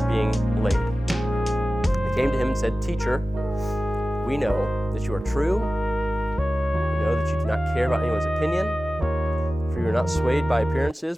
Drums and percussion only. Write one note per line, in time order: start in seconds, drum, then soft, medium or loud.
0.33 closed hi-hat medium
0.71 kick medium
0.71 closed hi-hat medium
1.08 snare loud
1.08 closed hi-hat medium
1.46 closed hi-hat medium
1.84 kick medium
1.84 closed hi-hat medium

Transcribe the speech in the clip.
being laid. They came to him and said, Teacher, we know that you are true. We know that you do not care about anyone's opinion, for you are not swayed by appearances,